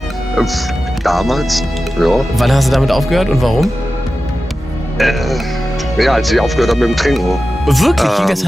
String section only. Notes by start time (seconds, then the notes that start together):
Already playing: A#3 B3 D#4
0.97 E3 E4 G#4
2.73 C#4
4.50 D#3 A#3 F#4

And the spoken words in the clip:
Äh, Damals, ja. Wann hast du damit aufgehört und warum? Ja, als ich aufgehört habe mit dem Trinken. Wirklich, ging das Ähm.